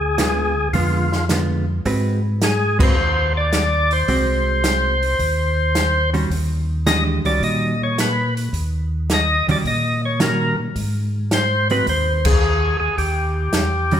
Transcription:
Already playing: D2 G#4
0.18 D3 G#3 B3 F4, snare, closed hi-hat
0.73 F2 D3 G#3 B3 F4, kick, open hi-hat
1.12 snare
1.29 D3 G#3 B3 F4, snare, closed hi-hat
1.85 G#2 G#3 C4 F#4 B4, kick, open hi-hat
2.42 G#4, snare, closed hi-hat
2.79 G#3 C4 F#4 B4 C5, kick, crash
2.96 D#2
3.37 D5
3.53 snare, closed hi-hat
3.91 C5, open hi-hat
4.08 C2 G#3 C4 F#4, kick, open hi-hat
4.64 snare, closed hi-hat
5.03 open hi-hat
5.19 D#2, kick, open hi-hat
5.75 snare, closed hi-hat
6.13 D#3 G3 C#4 F#4, open hi-hat
6.30 D#2, kick, open hi-hat
6.86 E3 G#3 D4 G4 D#5, snare, closed hi-hat
7.24 C#2 D#3 G3 C#4 F#4 D5, open hi-hat
7.42 A#2 D#5, kick, open hi-hat
7.83 C#5
7.98 B4, snare, closed hi-hat
8.37 open hi-hat
8.53 D#2, kick, open hi-hat
9.10 D#5, snare, closed hi-hat
9.47 D#2 D#3 G3 C#4 F#4 D5, open hi-hat
9.65 A#2 D#5, kick, open hi-hat
10.05 C#5
10.20 D#3 G3 C#4 F#4 A#4, snare, closed hi-hat
10.59 A#2
10.76 G#2, kick, open hi-hat
11.31 C5, snare, closed hi-hat
11.70 G#3 C4 F#4 B4, open hi-hat
11.86 D#2 C5, kick, open hi-hat
12.25 G#4, kick, crash
12.80 D#2 G#4
12.98 D#2 G4, kick, open hi-hat
13.53 E2, snare, closed hi-hat
13.91 D#3 G3 C#4 F#4, open hi-hat

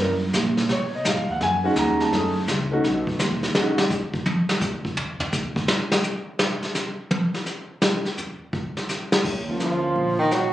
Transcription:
Already playing: G3 A#3 C#4 E4
0.00 F#2 A#4
0.33 A#2, snare, hi-hat pedal
0.57 snare
0.69 B2 C#5, brush sweep, snare
0.95 D#5
1.05 G#2, snare, hi-hat pedal
1.09 F5
1.17 F#2
1.28 D#2 F#5
1.41 F#2 G#5, brush sweep, snare
1.64 G#3 C#4 D#4 F#4 F#5
1.76 D#2 A#5, snare, hi-hat pedal
2.00 A5, snare
2.12 F#2 A3 C#4 E4 G#4, brush sweep, snare
2.48 C#2, snare, hi-hat pedal
2.72 A3 C#4 D#4 F#4
2.84 B1, brush sweep, snare
3.07 kick
3.19 D#2, snare, hi-hat pedal
3.43 snare
3.54 E2 G#3 C#4 D#4 F#4, snare
3.78 snare
3.90 kick, hi-hat pedal
4.14 kick
4.26 high tom
4.49 snare
4.61 kick, hi-hat pedal
4.85 kick
4.97 floor tom
5.20 floor tom
5.32 kick, hi-hat pedal
5.56 kick
5.68 snare
5.92 snare
6.03 hi-hat pedal
6.39 snare
6.62 snare
6.75 snare, hi-hat pedal
7.11 high tom
7.34 snare
7.46 snare, hi-hat pedal
7.82 snare
8.05 snare
8.17 floor tom, hi-hat pedal
8.53 kick
8.77 snare
8.89 snare, hi-hat pedal
9.12 snare
9.24 D#2, brush sweep, kick, crash
9.49 F3 A#3 C#4 F4
9.60 D2 F3 F4, snare, hi-hat pedal
9.95 A#1, brush sweep
10.19 D#3 D#4
10.31 F#3 F#4, snare, hi-hat pedal

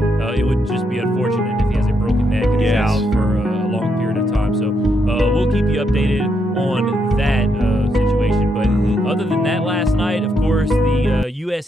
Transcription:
Already playing: G#1 G#2
0.01 G#3 G#4
0.36 B1 G#2
0.70 F#3 F#4
1.03 B2 F#3 F#4
1.25 A#3 A#4
1.39 G#3 G#4
1.59 F#1
1.73 G#1 G#3
2.08 G1 B3
2.42 G#1 G#2 B3 B4
2.77 G#3 G#4
3.12 B1 G#2
3.45 F#3 F#4
3.81 B2 E3 E4
4.15 D#4 D#5
4.35 G#1
4.48 G#3
4.84 G1 D#4
5.18 G#1 G#2 B3 B4
5.52 G#3 G#4
5.87 B1 G#2
6.20 F#3 F#4
6.56 B2 F#3 F#4
6.77 A#3 A#4
6.92 G#3 G#4
7.11 F#1
7.25 G#1 G#3
7.59 G1 B3
7.94 G#1 G#2 B3 B4
8.28 G#3 G#4
8.64 B1 G#2
8.97 F#3 F#4
9.31 B2 E3 E4
9.65 D#4 D#5
9.87 G#1
10.00 G#3
10.36 G1 D#4
10.70 G#1 G#2 B3 B4
11.04 G#3 G#4

